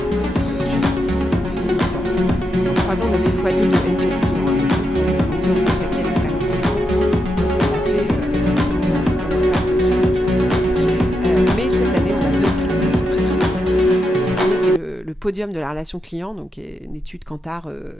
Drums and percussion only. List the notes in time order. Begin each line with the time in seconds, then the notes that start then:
0.12 open hi-hat, ride
0.24 closed hi-hat
0.36 kick, closed hi-hat, crash, ride
0.48 closed hi-hat
0.60 open hi-hat, mid tom, ride
0.72 closed hi-hat, mid tom
0.84 kick, clap, closed hi-hat, ride
0.97 closed hi-hat
1.08 open hi-hat, ride
1.21 closed hi-hat
1.32 kick, closed hi-hat, ride
1.45 closed hi-hat
1.57 open hi-hat, ride
1.69 closed hi-hat
1.81 kick, clap, closed hi-hat, ride
1.93 closed hi-hat
2.05 open hi-hat, ride
2.17 closed hi-hat
2.29 kick, closed hi-hat, ride
2.42 closed hi-hat
2.54 open hi-hat, mid tom, ride
2.66 closed hi-hat, mid tom
2.78 kick, clap, closed hi-hat, ride
2.90 closed hi-hat
3.02 open hi-hat, ride
3.14 closed hi-hat
3.26 kick, closed hi-hat, ride
3.38 closed hi-hat
3.50 open hi-hat, ride
3.63 closed hi-hat
3.74 kick, clap, closed hi-hat, ride
3.87 closed hi-hat
3.99 open hi-hat, ride
4.11 closed hi-hat
4.23 kick, closed hi-hat, ride
4.35 closed hi-hat
4.47 open hi-hat, mid tom, ride
4.59 closed hi-hat, mid tom
4.71 kick, clap, closed hi-hat, ride
4.84 closed hi-hat
4.95 open hi-hat, ride
5.08 closed hi-hat
5.19 kick, closed hi-hat, ride
5.32 closed hi-hat
5.44 open hi-hat, ride
5.56 closed hi-hat
5.68 kick, clap, closed hi-hat, ride
5.80 closed hi-hat
5.92 open hi-hat, ride
6.05 closed hi-hat
6.16 kick, closed hi-hat, ride
6.29 closed hi-hat
6.41 open hi-hat, mid tom, ride
6.53 closed hi-hat, mid tom
6.65 kick, clap, closed hi-hat, ride
6.77 closed hi-hat
6.89 open hi-hat, ride
7.01 closed hi-hat
7.13 kick, closed hi-hat, ride
7.26 closed hi-hat
7.37 open hi-hat, ride
7.50 closed hi-hat
7.61 kick, clap, closed hi-hat, ride
7.74 closed hi-hat
7.86 open hi-hat, ride
7.98 closed hi-hat
8.10 kick, closed hi-hat, ride
8.22 closed hi-hat
8.34 open hi-hat, mid tom, ride
8.46 closed hi-hat, mid tom
8.58 kick, clap, closed hi-hat, ride
8.71 closed hi-hat
8.82 open hi-hat, ride
8.95 closed hi-hat
9.07 kick, closed hi-hat, ride
9.19 closed hi-hat
9.31 open hi-hat, ride
9.43 closed hi-hat
9.55 kick, clap, closed hi-hat, ride
9.67 closed hi-hat
9.79 open hi-hat, ride
9.92 closed hi-hat
10.03 kick, closed hi-hat, ride
10.16 closed hi-hat
10.28 open hi-hat, mid tom, ride
10.40 closed hi-hat, mid tom
10.52 kick, clap, closed hi-hat, ride
10.64 closed hi-hat
10.76 open hi-hat, ride
10.88 closed hi-hat
11.00 kick, closed hi-hat, ride
11.13 closed hi-hat
11.24 open hi-hat, ride
11.37 closed hi-hat
11.49 kick, clap, closed hi-hat, ride
11.61 closed hi-hat
11.73 open hi-hat, ride
11.85 closed hi-hat
11.97 kick, closed hi-hat, ride
12.09 closed hi-hat
12.21 open hi-hat, mid tom, ride
12.34 closed hi-hat, mid tom
12.45 kick, clap, closed hi-hat, ride
12.58 closed hi-hat
12.70 open hi-hat, ride
12.82 closed hi-hat
12.94 kick, closed hi-hat, ride
13.06 closed hi-hat
13.18 open hi-hat, ride
13.30 closed hi-hat
13.42 kick, clap, closed hi-hat, ride
13.55 closed hi-hat
13.66 open hi-hat, ride
13.79 closed hi-hat
13.91 closed hi-hat, ride
14.03 closed hi-hat
14.15 open hi-hat, mid tom, ride
14.27 closed hi-hat, mid tom
14.39 clap, closed hi-hat, ride
14.51 closed hi-hat
14.63 open hi-hat, ride